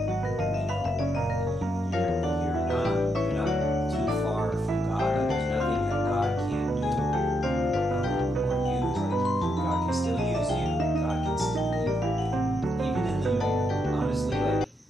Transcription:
Already playing: fingered electric bass G#1
0.08 grand piano F#3 F#4 F#5, vibraphone F#4
0.23 grand piano B2 B3 B4, vibraphone A#4
0.38 fingered electric bass G1, grand piano F3 F4 F5, vibraphone D#5
0.54 vibraphone E5
0.69 grand piano B3 B4 B5, vibraphone F5
0.84 fingered electric bass F#1, vibraphone E5
0.99 grand piano C#3 C#4 C#5, vibraphone D5
1.15 grand piano A#2 A#3 A#4, vibraphone D#5
1.30 vibraphone A#4
1.46 grand piano C#3 C#4 C#5
1.61 fingered electric bass F#2, grand piano A#3 A#4 A#5
1.92 grand piano F3 F4 F5, vibraphone F4 A#4 C#5 F5
2.08 fingered electric bass E2
2.23 grand piano D3 D4 D5, vibraphone F#4 F#5
2.54 grand piano E3 E4 E5
2.69 grand piano B2 B3 B4, vibraphone E4 G4 B4 E5
2.84 fingered electric bass A1, grand piano G3 G4 G5, vibraphone D4 G4 B4 D5
3.15 grand piano C#4 C#5 C#6, vibraphone E4 B4 C#5 E5
3.31 fingered electric bass D2
3.45 grand piano F#3 F#4 F#5, vibraphone F#4 C#5 D5 F#5
3.60 grand piano D3 D4 F#5
3.92 grand piano F#3 F#4 F#5, vibraphone E4 E5
4.07 fingered electric bass A1, grand piano D4 D5 D6, vibraphone D4 F#4 A4 D5
4.37 grand piano A3 A4 A5
4.52 fingered electric bass A1
4.68 grand piano E3 E4 E5
4.99 grand piano G3 G4 G5, vibraphone G4 C5 E5 G5
5.14 grand piano C3 C4 C5
5.29 fingered electric bass D2, grand piano A3 A4 A5, vibraphone F#4 C5 D5 F#5
5.60 grand piano C4 C5 C6, vibraphone F4 F5
5.75 fingered electric bass G1
5.91 grand piano D3 D4 D5, vibraphone F4 F5
6.06 grand piano B2 B3 B4
6.22 vibraphone F#4 B4 D5 F#5
6.37 grand piano D3 D4 F#4
6.51 fingered electric bass D2, grand piano D3 D4 F#4
6.67 grand piano B2 B3 B4
6.82 vibraphone G#4 G#5
6.97 fingered electric bass D2, grand piano D3 D4 F#4
7.13 grand piano F3 F4 A4, vibraphone G4 G5
7.42 grand piano C3 C4 C5, vibraphone F4 C5 D5 F5
7.73 fingered electric bass G1, grand piano D3 D4 F4, vibraphone F4 B4 D5 F5
7.90 grand piano B2 B3 B4
8.03 fingered electric bass B1, grand piano D3 D4 F4, vibraphone G4 B4 D5 G5
8.19 fingered electric bass C2
8.35 grand piano B2 B3 B4
8.50 grand piano B2 B3 B4, vibraphone G5
8.65 vibraphone F#5
8.81 grand piano E3 E4 G4, vibraphone A5
8.95 fingered electric bass G2, grand piano E3 E4 G4, vibraphone A#5
9.11 grand piano B2 B3 B4, vibraphone B5
9.25 vibraphone C6
9.41 fingered electric bass F2, grand piano E3 E4 G4, vibraphone A5
9.57 grand piano D#3 D#4 F4, vibraphone B5
9.71 vibraphone A#5
9.88 grand piano C3 C4 C5
10.04 vibraphone F5
10.17 fingered electric bass A#1, grand piano F3 F4 G#4, vibraphone D#5
10.34 grand piano D3 D4 D5, vibraphone E5
10.48 fingered electric bass C2, grand piano F3 F4 G#4, vibraphone G5
10.63 fingered electric bass D#2, vibraphone F5
10.79 grand piano D#3 D#4 D#5, vibraphone E5
10.95 grand piano D#3 D#4 D#5, vibraphone D#5
11.10 vibraphone G5
11.25 grand piano G3 G4 A#4, vibraphone A#5
11.39 fingered electric bass A#1, grand piano G3 G4 A#4, vibraphone A5
11.55 grand piano D#3 D#4 D#5, vibraphone G5
11.73 vibraphone A#4
11.86 fingered electric bass A1, grand piano G3 G4 A#4, vibraphone D5
12.02 grand piano E3 E4 G4, vibraphone F5
12.18 vibraphone F#5
12.32 grand piano C3 C4 C5
12.62 fingered electric bass D2, grand piano F#3 F#4 A4
12.79 grand piano C3 C4 C5
12.93 fingered electric bass A1, grand piano F#3 F#4 A4
13.08 fingered electric bass G1
13.25 grand piano B2 B3 B4
13.40 grand piano B2 B3 B4, vibraphone A4 D5 F#5 A5
13.69 grand piano D3 D4 F#4, vibraphone G4 B4 D5 G5
13.84 fingered electric bass D2, grand piano D3 D4 F#4
14.01 grand piano B2 B3 B4
14.30 fingered electric bass G#1, grand piano D3 D4 F#4, vibraphone G4 B4 D5 G5
14.47 grand piano D#3 D#4 F#4
14.61 vibraphone F#4 C5 F#5

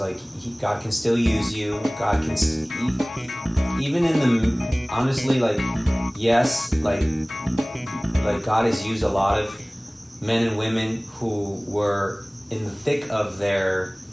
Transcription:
1.25 slap bass B1, clean electric guitar A3 D#4 G#4 C#5, kick, closed hi-hat
1.54 muted clean electric guitar stroke, closed hi-hat
1.72 clean electric guitar A3 D#4 G#4 C#5, muted slap bass stroke
1.83 clean electric guitar A3 D#4 G#4 C#5, snare, closed hi-hat
2.12 slap bass D#2, muted clean electric guitar stroke, kick, closed hi-hat
2.29 clean electric guitar A3 D#4 G#4 D#5
2.42 slap bass D#2, kick, closed hi-hat
2.70 clean electric guitar A3 D#4 G#4 C#5, closed hi-hat
2.88 slap bass B1, muted clean electric guitar stroke
2.99 clean electric guitar A3 D#4 G#4 C#5, snare, closed hi-hat
3.16 slap bass B2, muted clean electric guitar stroke
3.28 clean electric guitar A3 D#4 G#4 C#5, closed hi-hat
3.45 slap bass A1, muted clean electric guitar stroke
3.57 slap bass B1, clean electric guitar A3 D#4 G#4 C#5, kick, closed hi-hat
3.86 muted clean electric guitar stroke, closed hi-hat
4.02 clean electric guitar A3 D#4 G#4 C#5, muted slap bass stroke
4.14 clean electric guitar A3 D#4 G#4 C#5, snare, closed hi-hat
4.43 slap bass B1, muted clean electric guitar stroke, kick, closed hi-hat
4.60 clean electric guitar A3 D#4 G#4 D#5
4.72 slap bass B2, kick, closed hi-hat
4.89 clean electric guitar A3 D#4 G#4 D#5
5.00 muted clean electric guitar stroke, muted slap bass stroke, closed hi-hat
5.17 slap bass B2, muted clean electric guitar stroke
5.29 snare, closed hi-hat
5.47 muted clean electric guitar stroke
5.58 slap bass B1, clean electric guitar A3 D#4 G#4 C#5, closed hi-hat
5.75 slap bass A1, muted clean electric guitar stroke
5.86 slap bass B1, clean electric guitar A3 D#4 G#4 C#5, kick, closed hi-hat
6.15 muted clean electric guitar stroke, closed hi-hat
6.32 clean electric guitar A3 D#4 G#4 C#5, muted slap bass stroke, closed hi-hat
6.43 clean electric guitar A3 D#4 G#4 C#5, snare, closed hi-hat
6.72 slap bass D#2, muted clean electric guitar stroke, kick, closed hi-hat
6.88 clean electric guitar A3 D#4 G#4 D#5
7.01 slap bass D#2, kick, closed hi-hat
7.29 clean electric guitar A3 D#4 G#4 C#5, closed hi-hat
7.46 slap bass B1, muted clean electric guitar stroke
7.58 clean electric guitar A3 D#4 G#4 C#5, snare, closed hi-hat
7.75 slap bass B2, muted clean electric guitar stroke
7.86 clean electric guitar A3 D#4 G#4 C#5, closed hi-hat
8.03 slap bass A1, muted clean electric guitar stroke
8.14 slap bass B1, clean electric guitar A3 D#4 G#4 C#5, kick, closed hi-hat
8.43 muted clean electric guitar stroke, closed hi-hat
8.60 clean electric guitar A3 D#4 G#4 C#5, muted slap bass stroke, closed hi-hat
8.71 clean electric guitar A3 D#4 G#4 C#5, snare, closed hi-hat
8.90 closed hi-hat
9.01 slap bass B1, muted clean electric guitar stroke, kick, closed hi-hat
9.17 clean electric guitar A3 D#4 G#4 D#5
9.29 slap bass B2, muted clean electric guitar stroke, kick, closed hi-hat
9.46 clean electric guitar A3 D#4 G#4 D#5
9.58 slap bass B2, muted clean electric guitar stroke, closed hi-hat
9.74 slap bass B1, muted clean electric guitar stroke
9.87 snare, closed hi-hat
10.03 slap bass B2, muted clean electric guitar stroke
10.15 clean electric guitar A3 D#4 G#4 C#5, kick, closed hi-hat
10.32 slap bass A1, muted clean electric guitar stroke

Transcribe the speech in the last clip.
Like he, God can still use you. God can st- even in the honestly like yes like like God has used a lot of men and women who were in the thick of their